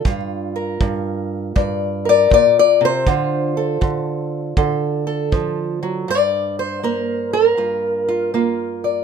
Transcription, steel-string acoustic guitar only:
0.05 0.80 G2 medium
0.05 3.07 F4 soft
0.56 2.04 A#4 medium
0.81 1.54 G2 medium
1.56 2.30 G2 medium
1.56 2.09 D5 soft
2.05 3.03 A#4 medium
2.05 2.32 D5 medium
2.30 2.80 A#2 medium
2.30 2.57 D5 loud
2.59 2.83 D5 medium
2.81 3.06 C3 medium
2.85 5.09 C5 loud
3.07 3.80 D3 medium
3.07 6.05 F4 medium
3.57 4.57 A4 medium
3.81 4.56 D3 medium
4.57 6.04 D3 medium
4.57 5.06 A4 soft
5.07 6.04 A4 medium
5.32 5.82 F3 medium
5.83 6.08 F#3 medium
6.08 7.56 G2 medium
6.08 6.58 D5 medium
6.59 7.59 C5 medium
6.83 8.33 A#3 medium
6.83 7.32 A#4 medium
7.33 9.04 A#4 medium
7.57 9.04 G2 medium
7.57 8.07 F4 soft
8.09 8.34 F4 soft
8.34 9.04 A#3 medium
8.34 9.04 F4 soft
8.84 9.04 D5 soft

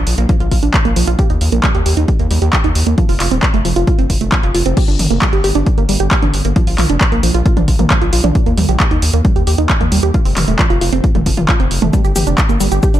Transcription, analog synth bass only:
0.07 0.15 A#1 loud
0.18 0.26 A#1 medium
0.40 0.48 A#1 medium
0.52 0.60 A#1 loud
0.63 0.71 A#1 medium
0.85 0.93 A#1 medium
0.96 1.04 A#1 loud
1.07 1.16 A#1 medium
1.30 1.38 D#2 medium
1.41 1.49 D#2 loud
1.52 1.60 A#1 medium
1.75 1.83 D#2 medium
1.86 1.94 D#2 loud
1.97 2.05 D#2 medium
2.19 2.27 D#2 medium
2.31 2.39 D#2 loud
2.42 2.50 D#2 medium
2.64 2.72 D#2 medium
2.75 2.83 D#2 loud
2.87 2.95 D#2 medium
3.09 3.17 F1 medium
3.20 3.28 F1 loud
3.31 3.39 D#1 medium
3.54 3.62 F1 medium
3.65 3.73 F1 loud
3.76 3.84 F1 medium
3.99 4.07 F1 medium
4.10 4.18 F1 medium
4.21 4.29 F1 medium
4.43 4.51 F1 medium
4.55 4.63 F1 loud
4.66 4.74 F1 medium
4.88 4.96 G1 medium
4.99 5.07 G1 loud
5.11 5.19 F1 medium
5.33 5.41 G1 medium
5.44 5.52 G1 loud
5.55 5.63 G1 medium
5.78 5.86 G1 medium
5.89 5.97 G1 loud
6.00 6.08 G1 medium
6.22 6.30 G1 medium
6.34 6.42 G1 loud
6.45 6.53 G1 medium
6.67 6.75 A#1 medium
6.78 6.86 A#1 loud
6.90 6.98 F1 medium
7.12 7.20 A#1 medium
7.23 7.31 A#1 loud
7.34 7.42 A#1 medium
7.57 7.65 A#1 medium
7.68 7.76 A#1 loud
7.79 7.87 A#1 medium
8.02 8.10 A#1 medium
8.13 8.21 A#1 loud
8.24 8.32 A#1 medium
8.46 8.54 D#2 medium
8.57 8.65 D#2 loud
8.69 8.77 A#1 medium
8.91 8.99 D#2 medium
9.02 9.10 D#2 loud
9.13 9.21 D#2 medium
9.36 9.44 D#2 medium
9.47 9.55 D#2 loud
9.58 9.66 D#2 medium
9.81 9.89 D#2 medium
9.92 10.00 D#2 medium
10.03 10.11 D#2 medium
10.25 10.33 F1 medium
10.37 10.45 F1 loud
10.48 10.56 D#1 medium
10.70 10.78 F1 medium
10.81 10.89 F1 loud
10.93 11.01 F1 medium
11.15 11.23 D#1 medium
11.26 11.34 F1 loud
11.37 11.45 F1 medium
11.60 11.68 F1 medium
11.71 11.79 F1 loud
11.82 11.90 F1 medium
12.04 12.13 G1 medium
12.16 12.24 G1 loud
12.27 12.35 F1 medium
12.49 12.57 G1 medium
12.60 12.68 G1 loud
12.72 12.80 G1 medium
12.94 13.00 G1 medium

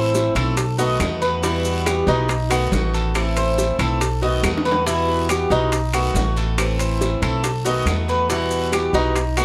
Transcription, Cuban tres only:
0.00 0.35 C5 medium
0.36 0.78 A4 medium
0.79 1.21 D#5 medium
1.22 1.43 B4 medium
1.44 1.85 E4 medium
1.87 2.07 G4 medium
2.08 2.50 D#4 medium
2.51 2.93 F#4 medium
2.94 3.35 A4 medium
3.37 3.78 C5 medium
3.80 4.21 A4 medium
4.23 4.64 D#5 medium
4.65 4.86 B4 medium
4.86 5.28 E4 medium
5.30 5.50 G4 medium
5.51 5.93 D#4 medium
5.94 6.36 F#4 medium
6.37 6.78 A4 medium
6.80 7.21 C5 medium
7.23 7.64 A4 medium
7.66 8.07 D#5 medium
8.09 8.30 B4 medium
8.30 8.72 E4 medium
8.73 8.94 G4 medium
8.95 9.36 D#4 medium
9.37 9.45 F#4 medium

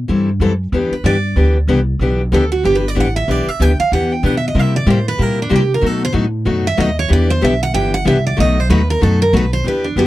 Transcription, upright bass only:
0.09 0.39 G2 medium
0.40 0.71 F#2 medium
0.72 0.90 E2 medium
0.91 muted upright bass stroke soft
1.04 1.35 G2 medium
1.36 1.67 D2 medium
1.68 1.99 C2 medium
1.99 2.31 B1 medium
2.32 2.63 D2 loud
2.64 2.95 G1 medium
2.97 3.28 A1 medium
3.28 3.46 B1 medium
3.48 muted upright bass stroke soft
3.60 3.77 D2 medium
3.80 muted upright bass stroke soft
3.92 4.22 E2 medium
4.23 4.54 B2 medium
4.55 4.86 C3 medium
4.86 5.18 A2 loud
5.19 5.50 A#2 medium
5.51 5.82 C3 medium
5.82 6.13 B2 medium
6.14 6.45 A2 medium
6.46 6.77 F#2 medium
6.78 7.09 D#2 loud
7.10 7.42 E2 medium
7.42 7.74 B1 medium
7.74 8.05 G1 medium
8.05 8.37 C2 loud
8.38 8.69 B1 medium
8.69 9.01 D#2 loud
9.02 9.33 F#2 loud
9.33 9.64 B1 loud
9.64 9.95 E2 medium
9.96 10.06 F#2 medium

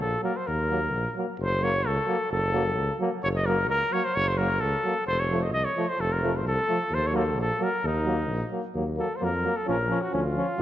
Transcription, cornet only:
0.01 0.22 A4 loud
0.24 0.38 A#4 medium
0.37 0.48 C5 medium
0.47 1.16 A#4 medium
1.43 1.65 C5 loud
1.63 1.88 C#5 loud
1.87 2.31 A4 loud
2.32 2.96 A4 loud
3.23 3.29 C#5 loud
3.36 3.47 D#5 medium
3.46 3.68 A#4 loud
3.70 3.95 A#4 loud
3.93 4.06 C#5 loud
4.05 4.16 C5 loud
4.15 4.29 C#5 loud
4.28 4.39 C5 medium
4.38 4.62 A#4 loud
4.60 5.06 A4 loud
5.07 5.21 C5 loud
5.20 5.44 C#5 loud
5.43 5.52 D#5 medium
5.53 5.66 D#5 loud
5.65 5.90 C#5 medium
5.88 6.02 C5 loud
6.00 6.14 A4 loud
6.12 6.38 A#4 medium
6.37 6.46 C5 medium
6.47 6.96 A4 loud
6.94 7.08 C5 loud
7.07 7.18 C#5 medium
7.16 7.38 A4 medium
7.41 7.65 A4 loud
7.63 7.88 A#4 medium
7.86 8.54 D#4 medium
9.00 9.18 A4 medium
9.16 9.26 C5 medium
9.24 9.58 A#4 medium
9.56 9.69 A4 medium
9.70 10.03 A#4 medium
10.01 10.14 F#4 medium
10.14 10.62 F4 medium

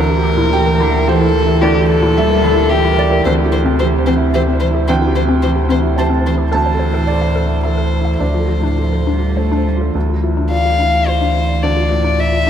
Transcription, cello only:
0.00 0.52 E3 medium
0.53 0.82 E3 medium
0.80 1.07 D3 medium
1.08 1.34 E3 medium
1.35 2.18 E3 medium
2.17 2.46 G3 medium
2.44 2.74 D3 medium
2.72 3.25 E3 medium
3.26 3.34 E3 medium
3.53 3.61 E3 medium
3.80 3.88 E3 medium
4.06 4.14 E3 medium
4.33 4.41 E3 medium
4.60 4.68 E3 medium
4.87 4.95 E3 medium
5.15 5.23 E3 medium
5.43 5.51 E3 medium
5.70 5.78 E3 medium
5.98 6.06 E3 medium
6.26 6.34 E3 medium
6.53 7.60 E3 medium
7.64 8.23 E3 soft
8.22 8.73 F3 soft
8.79 9.06 F3 medium
9.08 9.39 G3 medium
9.38 9.68 A3 medium
9.67 9.95 G3 soft
9.95 12.50 E3 soft

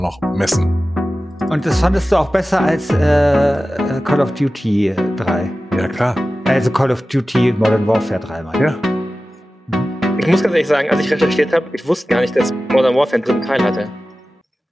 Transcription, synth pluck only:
0.22 0.35 F#3 medium
0.22 0.35 B3 medium
0.22 0.35 D#4 medium
0.22 0.35 F#4 medium
0.52 0.65 G3 medium
0.52 0.65 B3 medium
0.52 0.65 E4 medium
0.52 0.65 F#4 loud
0.96 1.38 G3 medium
0.96 1.38 B3 medium
0.96 1.38 E4 medium
0.96 1.38 F#4 medium
1.41 1.68 G3 medium
1.41 1.68 B3 medium
1.41 1.69 E4 medium
1.41 1.69 F#4 medium
1.71 2.25 F#3 medium
1.71 2.26 B3 medium
1.71 2.26 D#4 medium
1.71 2.26 F#4 loud
2.59 2.72 F#3 medium
2.59 2.73 B3 medium
2.59 2.73 D#4 medium
2.59 2.73 F#4 medium
2.89 3.02 G#3 medium
2.89 3.02 B3 medium
2.89 3.03 E4 medium
2.89 3.03 G#4 loud
3.34 3.75 G#3 medium
3.34 3.75 B3 medium
3.34 3.75 E4 medium
3.34 3.75 G#4 medium
3.79 4.06 G#3 medium
3.79 4.06 B3 medium
3.79 4.06 E4 medium
3.79 4.06 G#4 medium
4.08 4.63 F#3 medium
4.08 4.63 B3 medium
4.08 4.63 D#4 medium
4.08 4.63 F#4 loud
4.98 5.10 F#3 medium
4.98 5.10 B3 medium
4.98 5.11 D#4 medium
4.98 5.11 F#4 medium
5.27 5.40 G3 medium
5.27 5.40 B3 medium
5.27 5.40 E4 medium
5.27 5.40 F#4 loud
5.72 6.13 G3 medium
5.72 6.13 B3 medium
5.72 6.13 E4 medium
5.72 6.13 F#4 medium
6.16 6.44 G3 medium
6.16 6.44 B3 medium
6.16 6.44 E4 medium
6.16 6.44 F#4 medium
6.46 7.01 F#3 loud
6.46 7.01 B3 medium
6.46 7.01 D#4 medium
6.46 7.01 F#4 loud
7.35 7.48 F#3 medium
7.35 7.48 B3 medium
7.35 7.48 D#4 medium
7.35 7.48 F#4 medium
7.65 7.92 G#3 medium
7.65 7.92 B3 medium
7.65 7.92 E4 medium
7.65 7.92 G#4 loud
7.94 8.07 G#3 medium
7.94 8.07 B3 medium
7.94 8.07 E4 medium
7.94 8.08 G#4 medium
8.54 8.67 G#3 medium
8.54 8.67 B3 medium
8.54 8.67 E4 medium
8.54 8.67 G#4 medium
8.83 9.38 F#3 loud
8.83 9.38 B3 medium
8.83 9.38 D#4 medium
8.83 9.39 F#4 loud
9.73 9.86 F#3 medium
9.73 9.86 B3 medium
9.73 9.86 D#4 medium
9.73 9.86 F#4 medium
10.02 10.30 G3 loud
10.02 10.30 B3 medium
10.02 10.30 E4 medium
10.02 10.30 F#4 loud
10.32 10.45 G3 medium
10.32 10.45 B3 medium
10.32 10.45 E4 medium
10.32 10.45 F#4 medium
10.91 11.04 G3 medium
10.91 11.04 B3 medium
10.91 11.05 E4 medium
10.91 11.05 F#4 medium
11.21 11.76 F#3 loud
11.21 11.76 B3 medium
11.21 11.76 D#4 medium
11.21 11.76 F#4 loud
12.10 12.23 F#3 medium
12.10 12.23 B3 medium
12.10 12.23 D#4 medium
12.10 12.23 F#4 medium
12.40 12.67 G#3 loud
12.40 12.68 B3 medium
12.40 12.68 E4 medium
12.40 12.68 G#4 loud
12.70 12.83 G#3 medium
12.70 12.83 B3 medium
12.70 12.83 E4 medium
12.70 12.83 G#4 medium
13.29 13.42 G#3 medium
13.29 13.42 B3 medium
13.29 13.42 E4 medium
13.29 13.42 G#4 medium
13.59 14.14 F#3 loud
13.59 14.14 B3 medium
13.59 14.14 D#4 medium
13.59 14.14 F#4 loud

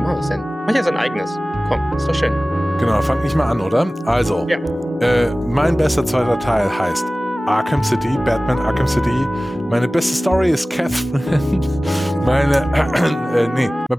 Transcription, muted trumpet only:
0.00 0.39 G#4 medium
0.37 1.17 F#4 loud
1.15 1.95 G#4 loud
1.93 4.26 C#5 loud
6.21 6.61 G#4 medium
6.60 7.39 B4 loud
7.38 8.18 A4 loud
8.16 8.56 G#4 loud
8.55 9.71 B4 loud
12.07 12.87 G#4 medium
12.85 12.94 F#4 medium
12.92 13.01 E4 medium
13.00 13.62 F#4 loud
13.62 13.87 G#4 loud

